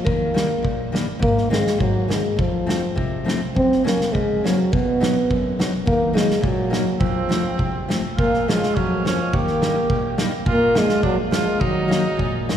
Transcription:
0.05 0.33 D#3 medium
0.05 0.93 A#3 medium
0.05 kick medium
0.34 0.47 D#3 medium
0.34 0.48 G3 medium
0.34 0.48 A#3 medium
0.34 snare medium
0.63 1.06 A#2 medium
0.63 kick medium
0.92 1.05 D#3 medium
0.92 1.05 G3 medium
0.92 1.06 A#3 medium
0.92 snare medium
1.19 1.63 G#2 medium
1.19 1.49 A#3 loud
1.19 kick medium
1.38 snare soft
1.50 1.63 D#3 medium
1.50 1.63 G#3 medium
1.50 1.78 G#3 medium
1.50 1.64 C4 medium
1.50 snare medium
1.67 snare medium
1.78 2.22 G#2 medium
1.78 2.08 F#3 medium
1.78 kick medium
2.08 2.21 D#3 medium
2.08 2.22 G#3 soft
2.08 2.37 G#3 medium
2.08 2.22 C4 medium
2.08 snare medium
2.37 2.81 F2 medium
2.37 3.25 F3 medium
2.37 kick medium
2.66 2.80 F3 medium
2.66 2.80 A3 medium
2.66 2.80 C4 medium
2.66 snare medium
2.95 3.40 C3 medium
2.95 kick medium
3.25 3.39 F3 medium
3.25 3.39 A3 medium
3.25 3.39 C4 medium
3.25 snare medium
3.55 3.99 F#2 medium
3.55 3.84 C4 loud
3.55 kick medium
3.72 snare soft
3.84 3.98 F#3 medium
3.84 3.98 A#3 medium
3.84 4.14 A#3 medium
3.84 3.98 C#4 medium
3.84 snare medium
4.01 snare medium
4.13 4.57 C#3 medium
4.13 4.47 G#3 medium
4.13 kick medium
4.44 4.57 F#3 medium
4.44 4.75 F#3 medium
4.44 4.57 A#3 soft
4.44 4.57 C#4 medium
4.44 snare medium
4.72 5.15 B2 medium
4.72 5.60 B3 medium
4.72 kick medium
5.00 5.14 F#3 medium
5.00 5.14 B3 medium
5.00 5.14 D#4 medium
5.00 snare medium
5.30 5.72 F#2 medium
5.30 kick medium
5.59 5.71 F#3 medium
5.59 5.72 B3 medium
5.59 5.71 D#4 medium
5.59 snare medium
5.86 6.28 D#3 medium
5.86 6.17 A#3 loud
5.86 kick medium
6.13 6.27 F#3 medium
6.13 6.43 G#3 medium
6.13 6.27 A#3 medium
6.13 6.27 D#4 medium
6.13 snare medium
6.31 snare medium
6.41 6.84 A#2 medium
6.41 7.02 F#3 medium
6.41 kick medium
6.70 6.83 F#3 medium
6.70 6.83 A#3 soft
6.70 6.84 D#4 medium
6.70 snare medium
7.00 7.43 F2 medium
7.00 7.88 F3 medium
7.00 7.88 C4 medium
7.00 kick medium
7.29 7.42 F3 medium
7.29 7.42 A3 medium
7.29 7.42 C4 medium
7.29 snare medium
7.58 8.02 C3 medium
7.58 kick medium
7.88 8.01 F3 medium
7.88 8.01 A3 soft
7.88 8.01 C4 medium
7.88 snare medium
8.15 8.61 A#2 medium
8.15 8.50 A#3 loud
8.15 8.49 F4 medium
8.15 kick medium
8.34 snare soft
8.48 8.60 F3 medium
8.48 8.78 G#3 medium
8.48 8.61 A#3 medium
8.48 8.61 C#4 medium
8.48 8.76 F4 medium
8.48 snare medium
8.63 snare medium
8.75 9.18 F2 medium
8.75 9.06 F#3 medium
8.75 9.04 C#4 medium
8.75 kick medium
9.05 9.17 F3 soft
9.05 9.37 F3 medium
9.05 9.17 A#3 medium
9.05 9.18 C#4 medium
9.05 9.37 C#4 medium
9.05 snare medium
9.33 9.75 D#3 medium
9.33 10.20 A#3 medium
9.33 10.20 G4 medium
9.33 kick medium
9.47 snare soft
9.62 9.74 G3 medium
9.62 9.74 A#3 medium
9.62 9.74 D#4 medium
9.62 snare medium
9.90 10.32 A#2 medium
9.90 kick medium
10.18 10.30 G3 medium
10.18 10.30 A#3 medium
10.18 10.31 D#4 medium
10.18 snare medium
10.46 10.89 A#2 medium
10.46 10.77 F4 loud
10.46 kick medium
10.50 10.80 A#3 loud
10.75 10.88 F3 medium
10.75 11.04 G#3 medium
10.75 10.88 A#3 medium
10.75 10.88 D4 medium
10.75 11.02 F4 medium
10.75 snare medium
10.89 snare medium
11.03 11.46 F2 medium
11.03 11.18 F#3 medium
11.03 11.16 D4 medium
11.03 kick medium
11.31 11.44 F3 medium
11.31 11.64 G#3 medium
11.31 11.45 A#3 medium
11.31 11.45 D4 medium
11.31 11.62 F4 medium
11.31 snare medium
11.60 12.03 D#3 medium
11.60 12.50 F#3 medium
11.60 12.49 D#4 medium
11.60 kick medium
11.88 12.02 F#3 medium
11.88 12.02 A#3 medium
11.88 12.02 D#4 medium
11.88 snare medium
12.17 12.56 A#2 medium
12.17 kick medium
12.49 12.56 F#3 medium
12.49 12.56 A#3 medium
12.49 12.56 D#4 medium
12.49 snare medium

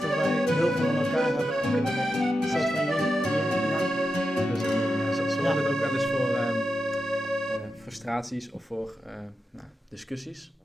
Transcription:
0.00 0.24 G3 medium
0.00 0.24 B3 medium
0.00 0.23 D4 medium
0.00 0.22 G4 medium
0.00 0.13 D5 loud
0.11 0.45 C#5 loud
0.24 0.47 G3 medium
0.24 0.47 B3 medium
0.24 0.48 D4 medium
0.24 0.48 G4 medium
0.46 0.76 A2 medium
0.46 0.76 E3 medium
0.46 0.76 B3 medium
0.46 0.75 C#4 medium
0.46 0.75 E4 medium
0.46 0.83 B4 loud
0.76 1.05 A2 medium
0.76 1.03 E3 medium
0.76 1.04 B3 medium
0.76 1.04 C#4 medium
0.76 1.05 E4 medium
0.81 1.14 C#5 loud
1.04 1.38 E3 medium
1.04 1.39 B3 medium
1.04 1.39 C#4 medium
1.04 1.40 E4 medium
1.15 1.36 B4 loud
1.37 1.63 E3 medium
1.37 1.63 B3 medium
1.37 1.62 C#4 medium
1.37 1.50 B4 medium
1.41 1.62 E4 medium
1.50 1.73 C#5 loud
1.63 1.87 A2 medium
1.63 1.86 E3 medium
1.63 1.86 B3 medium
1.63 1.87 C#4 medium
1.63 1.87 E4 medium
1.73 1.79 B4 medium
1.85 2.14 G3 medium
1.85 2.13 B3 medium
1.85 2.13 D4 medium
1.85 2.13 G4 medium
1.85 2.21 G5 loud
2.14 2.41 G3 medium
2.14 2.41 B3 medium
2.14 2.42 D4 medium
2.14 2.42 G4 medium
2.21 2.31 F#5 loud
2.41 2.74 G3 medium
2.41 2.75 B3 medium
2.41 2.76 D4 medium
2.41 2.76 G4 medium
2.41 2.55 G5 loud
2.53 2.90 E5 loud
2.76 2.99 G3 medium
2.76 2.99 B3 medium
2.76 2.98 D4 medium
2.76 2.98 G4 medium
2.88 3.24 D5 loud
2.99 3.23 G3 medium
2.99 3.24 B3 medium
2.99 3.23 D4 medium
2.99 3.23 G4 medium
3.23 3.51 A2 medium
3.23 3.51 F#3 medium
3.23 3.51 C#4 medium
3.23 3.50 E4 medium
3.23 3.50 F#4 medium
3.23 4.44 C#5 loud
3.51 3.80 A2 medium
3.51 3.77 F#3 medium
3.51 3.78 C#4 medium
3.51 3.78 E4 medium
3.51 3.79 F#4 medium
3.79 4.13 F#3 medium
3.79 4.14 C#4 medium
3.79 4.14 E4 medium
3.79 4.15 F#4 medium
4.14 4.36 F#3 medium
4.14 4.36 C#4 medium
4.14 4.35 E4 medium
4.14 4.36 F#4 medium
4.36 4.54 A2 medium
4.36 4.59 F#3 medium
4.36 4.61 C#4 medium
4.36 4.60 E4 medium
4.36 4.60 F#4 medium
4.55 8.05 A2 medium
4.59 8.10 F#3 medium
4.59 7.56 C#5 loud
4.64 8.14 C#4 medium
4.69 8.19 E4 medium
4.69 8.22 F#4 medium

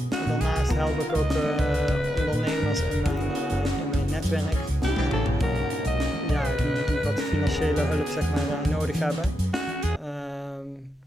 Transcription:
0.00 0.36 B3 medium
0.00 0.36 C#4 medium
0.00 0.37 F#4 medium
0.00 0.37 G#4 medium
0.11 0.42 F#4 loud
0.11 snare loud
0.11 muted conga soft
0.11 high conga medium
0.25 0.36 A#2 medium
0.25 closed hi-hat soft
0.25 muted conga soft
0.25 low conga medium
0.40 0.51 B1 medium
0.40 0.70 G#4 loud
0.40 closed hi-hat medium
0.56 0.66 C2 medium
0.56 closed hi-hat medium
0.69 0.91 C#2 medium
0.69 3.01 B3 medium
0.69 3.01 D#4 medium
0.69 3.02 F4 medium
0.69 1.05 A#4 medium
0.69 3.02 A#5 medium
0.69 kick loud
0.69 closed hi-hat medium
0.69 low conga medium
0.85 snare soft
0.85 muted conga soft
1.00 closed hi-hat medium
1.09 1.17 F5 medium
1.15 1.36 C#2 loud
1.15 1.61 D#5 loud
1.15 closed hi-hat medium
1.15 high conga medium
1.30 snare loud
1.44 high conga medium
1.44 low conga medium
1.59 1.80 C#2 medium
1.59 2.47 B4 loud
1.59 kick medium
1.59 closed hi-hat medium
1.74 closed hi-hat medium
1.88 2.09 C#3 loud
1.88 kick loud
1.88 closed hi-hat medium
1.88 muted conga soft
2.03 closed hi-hat soft
2.03 muted conga soft
2.17 kick medium
2.17 closed hi-hat medium
2.33 2.43 A#2 medium
2.33 closed hi-hat medium
2.47 3.02 A#4 loud
2.47 snare loud
2.47 muted conga soft
2.47 high conga medium
2.60 2.72 G#2 loud
2.60 muted conga soft
2.60 low conga medium
2.77 2.87 E1 medium
2.77 closed hi-hat medium
2.91 3.02 F1 medium
2.91 closed hi-hat medium
3.05 3.27 F#1 loud
3.05 4.78 B3 medium
3.05 4.78 C#4 medium
3.05 4.79 E4 medium
3.05 3.91 F#4 medium
3.05 4.79 G#4 medium
3.05 kick loud
3.05 closed hi-hat medium
3.05 low conga medium
3.20 closed hi-hat soft
3.20 muted conga soft
3.35 closed hi-hat medium
3.50 3.72 F#1 loud
3.50 closed hi-hat medium
3.50 high conga medium
3.63 snare loud
3.63 muted conga soft
3.77 high conga medium
3.77 low conga medium
3.93 4.15 F#1 loud
3.93 kick medium
3.93 closed hi-hat medium
4.08 closed hi-hat medium
4.22 4.45 F#2 loud
4.22 closed hi-hat medium
4.38 snare soft
4.38 closed hi-hat soft
4.52 4.66 E3 medium
4.52 4.66 C#4 medium
4.52 4.65 G#4 medium
4.52 kick medium
4.52 closed hi-hat medium
4.67 4.79 C#2 medium
4.67 closed hi-hat medium
4.81 4.93 C2 loud
4.81 5.41 B3 medium
4.81 5.41 D4 medium
4.81 4.89 D#4 soft
4.81 5.41 G4 medium
4.81 5.10 G4 medium
4.81 snare medium
4.81 high conga medium
4.89 5.44 E4 medium
4.96 5.08 B1 medium
4.96 5.06 E3 medium
4.96 5.06 C4 medium
4.96 5.06 G4 loud
4.96 high tom medium
4.96 muted conga soft
4.96 low conga medium
5.11 5.22 A1 medium
5.11 5.30 E3 medium
5.11 5.30 C4 medium
5.11 5.30 G4 loud
5.11 5.26 A4 medium
5.11 mid tom medium
5.26 5.37 A#1 medium
5.26 floor tom loud
5.40 5.62 B1 medium
5.40 7.42 A#2 medium
5.40 7.43 C#4 medium
5.40 7.43 D#4 medium
5.40 7.43 F#4 medium
5.40 5.83 A#4 loud
5.40 kick loud
5.40 closed hi-hat medium
5.40 muted conga soft
5.40 low conga medium
5.55 closed hi-hat soft
5.70 closed hi-hat medium
5.85 6.06 B1 loud
5.85 6.32 D#5 loud
5.85 closed hi-hat medium
5.85 high conga medium
6.00 snare loud
6.00 muted conga soft
6.14 muted conga soft
6.14 high conga medium
6.14 low conga medium
6.29 6.50 B1 medium
6.29 7.21 B4 loud
6.29 kick medium
6.29 closed hi-hat medium
6.45 closed hi-hat medium
6.59 6.80 B2 loud
6.59 kick medium
6.59 closed hi-hat medium
6.75 snare soft
6.88 kick medium
6.88 closed hi-hat medium
7.03 7.14 G#2 medium
7.03 closed hi-hat medium
7.16 7.77 A#4 loud
7.16 snare loud
7.16 muted conga soft
7.16 high conga medium
7.31 7.47 F#2 medium
7.31 muted conga soft
7.31 low conga medium
7.47 7.58 E2 loud
7.47 9.78 B3 medium
7.47 9.78 C#4 medium
7.47 9.79 F#4 medium
7.47 9.79 G#4 medium
7.47 kick loud
7.47 closed hi-hat medium
7.61 7.72 D#2 medium
7.61 closed hi-hat medium
7.76 7.97 E2 loud
7.76 8.61 G#4 medium
7.76 closed hi-hat medium
7.76 muted conga soft
7.76 low conga medium
7.91 closed hi-hat soft
7.91 muted conga soft
8.06 closed hi-hat medium
8.21 8.42 E2 loud
8.21 closed hi-hat medium
8.21 high conga medium
8.35 snare loud
8.35 muted conga soft
8.49 high conga medium
8.49 low conga medium
8.65 8.86 E2 loud
8.65 kick medium
8.65 closed hi-hat medium
8.80 closed hi-hat medium
8.94 9.15 E3 loud
8.94 closed hi-hat medium
9.09 snare soft
9.09 closed hi-hat soft
9.09 muted conga soft
9.24 kick medium
9.24 closed hi-hat medium
9.38 9.49 F#2 medium
9.38 closed hi-hat medium
9.53 9.85 F#4 loud
9.53 snare loud
9.53 muted conga soft
9.53 high conga medium
9.67 closed hi-hat soft
9.67 low conga medium
9.83 9.96 E2 medium
9.83 9.96 G#4 loud
9.83 closed hi-hat medium

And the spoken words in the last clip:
En daarnaast help ik ook uh, ondernemers in mijn, uh, in mijn netwerk. ja, die, die wat financiële hulp zeg maar, nodig hebben. Um,